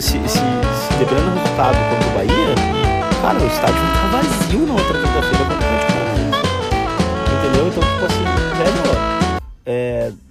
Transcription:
0.07 D2 D3 A3, kick, ride
0.24 D2 A3, ride
0.35 A2 D3 A3 B3 F#4, snare, ride
0.51 A2 B3 F#4, ride
0.62 A2 B2 D3 A3 C#4, kick, ride
0.80 B2 D4, snare, ride
0.90 D3 A3 B3 F#4, kick, snare, ride
1.07 D3 B3 C#4 F#4, snare, ride
1.17 B2 D3 A3, kick, snare, ride
1.35 B2 D4, ride
1.45 B2 D3 A3 B3 F#4, snare, ride
1.62 A2 B3 D4 F#4, ride
1.73 A2 D3 A3, kick, ride
1.90 A2, snare, ride
2.01 B1 D3 A3 B3 F#4, snare, ride
2.18 B1 B3 F#4, ride
2.28 A1 A2 E3 C5, kick, snare, ride
2.46 A1 A4, ride
2.56 E2 A2 E3 F#3 A3 C#4 F#4 G4, snare, ride
2.73 E2 C#4 F#4 A4, ride
2.83 F#2 G#2 A2 E3 G4, kick, snare, ride
3.01 F#2 E4, ride
3.11 F#1 F#2 A2 F#3 C4, kick, snare, ride
3.29 F#1 E4, snare, ride
3.39 E1 E2 B2 D#4, kick, snare, ride
3.56 E1 D4, ride
3.66 C#2 E2 C#3 E3 G#3 C#4 E4, snare, ride
3.83 B1 C#4 E4, ride
3.94 B1 E2 B2, kick, snare, ride
4.11 B1, snare, ride
4.22 G#1 E2 C#3 E3 G#3 C#4 E4, snare
4.31 snare
4.38 G#1 C#4 E4, snare
4.50 E1 E2 B2, kick, snare, ride
4.67 E1, ride
4.77 B1 E2 C#3 E3 G#3 C#4 E4 C#5, snare, ride
4.93 B1 C#4 E4 B4, ride
5.05 C#2 E2 B2 F#4, kick, snare, ride
5.22 C#2 B4, snare, ride
5.33 E2 C#3 F#4, kick, snare, ride
5.49 E2 E4, snare, ride
5.59 D2 D3 A3 D4, kick, snare, ride
5.77 D2, ride
5.87 B2 D3 A3 B3 F#4, snare, ride
6.05 A2 B3 F#4, ride
6.15 A2 C#3 D3 A3, kick, ride
6.33 A2 D5, snare, ride
6.43 F#2 B2 D3 B3 C5, snare, ride
6.60 F#2 A4, snare, ride
6.71 A1 A2 E3 G4, kick, snare, ride
6.87 A1 E4, ride
6.97 E2 A2 E3 F#3 A3 C4 C#4 F#4, snare, ride
7.15 E2 C#4, ride
7.26 E2 F#2 A2 E3, kick, snare, ride
7.43 F#2, snare, ride
7.53 A2 E3 F#3 A3 C#4 F#4, kick, snare, ride
7.71 A2 C#4 F#4, snare, ride
7.82 F#2 A2 E3 C#5, kick, snare, ride
7.98 F#2 B4, ride
8.08 F#2 A2 E3 F#3 A3 C#4 F#4 A4, snare, ride
8.24 E2 C#4 F#4, ride
8.37 E1 E2 B2 B4, kick, snare, ride
8.53 E1 F#4, snare, ride
8.65 G#1 E2 C#3 E3 G#3 C#4 E4, snare
8.75 snare
8.81 G#1 C#4 E4, snare
8.93 A1 A2 E3 E4, kick, ride
9.09 A1, ride
9.20 E2 A2 E3 F#3 A3 C#4 F#4, snare, ride

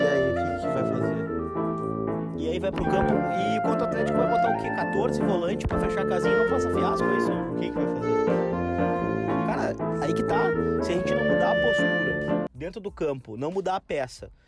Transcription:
Already playing: F3 A#3 C#4 D5
0.22 F2
0.37 F5
0.49 A#3 D4 F5
0.62 F3 A#3 D4 E5
0.75 A1
0.91 G4 A4
0.96 A4
1.01 E3 A3 C#4 A#4
1.15 A#4
1.27 E2 A4
1.39 G4
1.55 E3 A3 E4
1.80 A1
2.07 E3 A3 C#4
2.33 E2
2.60 A3 C#4
2.73 E3 A3 C#4
2.84 D2 G5
3.11 F3 A3 D4 F5
3.38 A1
3.64 F3 A3 D4 E5
3.91 D2 D5
4.07 F5
4.11 F3 E5
4.16 A3 D4
4.28 F5
4.42 A1
4.46 G5
4.55 A#5
4.64 A3 A5
4.69 D4
4.81 F3 A3 D4
4.95 D2
5.20 F3 A3 D4
5.47 D2
5.70 F3 A3 D4 A4
5.97 D2
6.22 F3 A3 D4 A#4
6.48 F2 A4
6.73 F3 A3 D4 G4
6.98 A#1 F4
7.24 F3 A#3 D4 E4
7.50 A#1 D4
7.76 F3 A#3 D4
8.01 A#1 A4
8.27 F3 A#3 D4 G4
8.52 F2 F4
8.78 F3 A#3 D4
9.02 A1
9.28 E3 A3 C#4
9.54 A1
9.79 E3 A3 E4 A4
10.03 A1
10.28 E3 A3 C#4 A#4
10.55 E2 A4
10.79 E3 A3 E4 C#5
11.04 D2 D5
11.29 F3 A3 D4
11.54 D2
11.78 F3 A3 D4
12.03 D2
12.28 F3 A3 D4

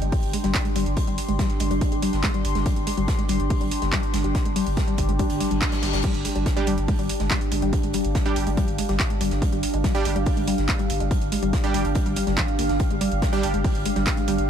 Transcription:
Already playing: D4 G4 C6
0.02 G1 G#3, closed hi-hat
0.12 G3, kick, closed hi-hat, open hi-hat
0.23 G1, closed hi-hat
0.33 G#3, closed hi-hat, open hi-hat
0.44 G1 G3, snare, closed hi-hat
0.54 kick, snare, clap, closed hi-hat
0.65 G#3, closed hi-hat
0.76 G1 G3, closed hi-hat, open hi-hat
0.86 G1, closed hi-hat
0.97 G#3, kick, closed hi-hat
1.07 G1 G3, closed hi-hat
1.18 closed hi-hat, open hi-hat
1.28 G1 G#3, closed hi-hat
1.39 G3, kick, snare, closed hi-hat
1.50 closed hi-hat
1.60 G1 G#3, closed hi-hat, open hi-hat
1.71 G1 G3, closed hi-hat
1.81 kick, closed hi-hat
1.92 G1 G#3, closed hi-hat
2.02 G3, closed hi-hat, open hi-hat
2.13 G1, snare, closed hi-hat
2.23 G#3, kick, snare, clap, closed hi-hat
2.34 G3, closed hi-hat
2.45 G1, closed hi-hat, open hi-hat
2.55 G1 G#3, snare, closed hi-hat
2.66 G3, kick, closed hi-hat
2.76 G1, closed hi-hat
2.87 G#3, closed hi-hat, open hi-hat
2.97 G1 G3, closed hi-hat
3.08 kick, snare, closed hi-hat
3.19 G#3, closed hi-hat
3.29 G1 G3, closed hi-hat, open hi-hat
3.40 G1, closed hi-hat
3.50 G#3, kick, closed hi-hat, open hi-hat
3.61 G1 G3, closed hi-hat
3.71 closed hi-hat, open hi-hat
3.82 G1 G#3, snare, closed hi-hat
3.93 G3, kick, snare, clap, closed hi-hat
4.03 closed hi-hat
4.14 G1 G#3, snare, closed hi-hat, open hi-hat
4.24 G1 G3, closed hi-hat
4.35 kick, snare, closed hi-hat
4.45 G1 G#3, closed hi-hat
4.56 G3, open hi-hat
4.67 G1, closed hi-hat
4.77 G#3, kick, snare, closed hi-hat
4.88 G3, closed hi-hat
4.98 G1, kick, closed hi-hat, open hi-hat
5.09 G1 G#3, closed hi-hat
5.19 G3, kick, closed hi-hat, reverse cymbal
5.30 G1, closed hi-hat
5.40 G3, closed hi-hat, open hi-hat
5.51 G1 G3, closed hi-hat
5.61 F5, kick, snare, clap, closed hi-hat
5.72 G3, snare, closed hi-hat
5.82 G1 G3, snare, closed hi-hat, open hi-hat
5.93 G1 G3, snare, closed hi-hat
6.03 G3, kick, closed hi-hat, crash
6.14 G1, closed hi-hat
6.25 G#3, closed hi-hat, open hi-hat
6.35 G1 G3, closed hi-hat
6.46 kick, snare, closed hi-hat
6.57 G3 G#3 D4 G4, closed hi-hat
6.67 G1 G3, closed hi-hat, open hi-hat
6.78 G1, closed hi-hat
6.88 G#3, kick, closed hi-hat, open hi-hat
6.99 G1 G3, closed hi-hat
7.09 closed hi-hat, open hi-hat
7.20 G1 G#3, snare, closed hi-hat
7.30 G3, kick, snare, clap, closed hi-hat
7.41 closed hi-hat
7.52 G1 G#3, closed hi-hat, open hi-hat
7.62 G1 G3, closed hi-hat
7.73 kick, closed hi-hat
7.83 G1 G#3, closed hi-hat
7.93 G3, closed hi-hat, open hi-hat
8.04 G1, closed hi-hat
8.15 G#3, kick, snare, closed hi-hat
8.26 G3 D4 G4, closed hi-hat
8.36 G1, closed hi-hat, open hi-hat
8.47 G1 G#3, closed hi-hat
8.57 G3, kick, closed hi-hat
8.68 G1, closed hi-hat
8.78 G#3, closed hi-hat, open hi-hat
8.89 G1 G3, snare, closed hi-hat
8.99 kick, snare, clap, closed hi-hat
9.10 G#3, closed hi-hat
9.21 G1 G3, closed hi-hat, open hi-hat
9.31 G1, snare, closed hi-hat
9.42 G#3, kick, closed hi-hat
9.52 G1 G3, closed hi-hat
9.63 closed hi-hat, open hi-hat
9.74 G1 G#3, closed hi-hat
9.84 G3, kick, snare, closed hi-hat
9.95 G3 D4 G4, closed hi-hat
10.05 G1 G#3, closed hi-hat, open hi-hat
10.16 G1 G3, closed hi-hat
10.26 kick, closed hi-hat, open hi-hat
10.37 G1 G#3, closed hi-hat
10.47 G3, closed hi-hat, open hi-hat
10.58 G1, snare, closed hi-hat
10.69 G#3, kick, snare, clap, closed hi-hat
10.79 G3, closed hi-hat
10.90 G1, closed hi-hat, open hi-hat
11.00 G1 G#3, closed hi-hat
11.11 G3, kick, closed hi-hat
11.21 G1, closed hi-hat
11.32 G#3, closed hi-hat, open hi-hat
11.43 G1 G3, closed hi-hat
11.53 kick, snare, closed hi-hat
11.64 G3 G#3 D4 G4, closed hi-hat
11.74 G1 G3, closed hi-hat, open hi-hat
11.84 G1, closed hi-hat
11.95 G#3, kick, closed hi-hat
12.06 G1 G3, closed hi-hat
12.16 G3, closed hi-hat, open hi-hat
12.27 G1 G3, snare, closed hi-hat
12.37 F3, kick, snare, clap, closed hi-hat
12.48 closed hi-hat
12.59 G1 A#3, closed hi-hat, open hi-hat
12.69 G1 D4, snare, closed hi-hat
12.79 kick, closed hi-hat
12.90 G1 G#3, closed hi-hat
13.01 G3, closed hi-hat, open hi-hat
13.12 G1, closed hi-hat
13.22 G#3, kick, snare, closed hi-hat
13.33 G3 D4 G4, closed hi-hat
13.43 G1, closed hi-hat, open hi-hat
13.54 G1 G#3, closed hi-hat
13.64 G3, kick, closed hi-hat, open hi-hat
13.75 G1, closed hi-hat
13.85 G#3, closed hi-hat, open hi-hat
13.96 G1 G3, snare, closed hi-hat
14.06 kick, snare, clap, closed hi-hat
14.17 G#3, closed hi-hat
14.28 G1 G3, closed hi-hat, open hi-hat
14.38 G1, closed hi-hat

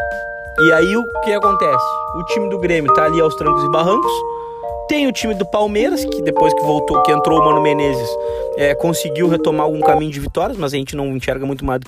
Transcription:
Already playing: A#4 A#5 G6
0.00 D5 F5
0.58 A#4 F6
1.15 D#5 A5
1.43 D6
1.73 D#5 A5 D#6
2.30 A#4 D5 A#5
2.88 G4 D#5 A#5 D#6
3.46 F4 D#5 A5 D6
3.90 C6
4.04 A#4 A#5
4.63 D5 F5
5.22 D5 F5
5.80 D4
5.94 C5
6.08 A4
6.23 C5
6.36 A4 C5 A5
6.51 C5
6.65 D5
6.79 A4
6.94 C5 F#5 D6
7.09 A4
7.22 C5
7.37 A4 D#5 C6
7.52 G4 D5 A#5
7.65 A#4
7.80 D5
7.94 A#4
8.09 D5
8.24 A#4
8.39 C5
8.52 A#4
8.67 D5
8.80 A#4
8.95 D5
9.10 A#4
9.24 D#4
9.39 A#4
9.53 C5
9.68 A#4
9.82 A#4 C5 G5

